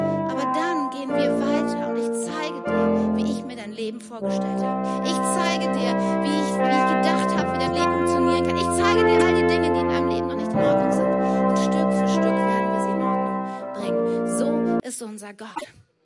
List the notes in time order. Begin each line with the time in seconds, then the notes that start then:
Already playing: G1 E4
0.31 C4
0.90 C4
1.08 A#1 D4 A#4 D5 F5
1.46 D4
1.86 A#3
2.25 F3
2.64 F1 F3 A#4 D5 F5
4.21 C2 G3 G4 C5 E5
4.59 C4
4.99 C4
5.58 C4
5.77 E4
6.57 C4
7.17 C4
7.36 F2 C4 F4 F5
7.76 F4
8.16 F4
8.76 F4
8.94 A4
9.74 F3
10.34 A3
10.54 C2 C3 G3 G4 C5 E5
10.94 C4
11.34 C4
11.94 C4
12.13 E4
12.96 C4
13.59 G3
13.79 A#1 A#3 A#4 D5 F5
14.64 F4